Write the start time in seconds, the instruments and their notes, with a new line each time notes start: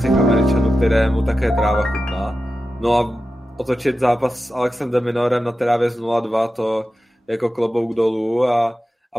Already playing: upright bass B1, grand piano G3 C4 F4 A#4 D5 F5 G5
0.04 grand piano C3
0.08 grand piano G3
0.13 upright bass C2, grand piano A#3
0.18 grand piano D#4
0.23 grand piano F4
0.28 grand piano D5
1.50 grand piano F5
1.57 grand piano A#5
1.65 grand piano D6
1.74 grand piano F6
1.85 grand piano A#6
1.95 grand piano D7
2.07 grand piano F7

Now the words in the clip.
těch Američanů, kterému také tráva chutná. No a otočit zápas s Alexem de Minorem na trávě z 0-2, to jako klobouk dolů. A, a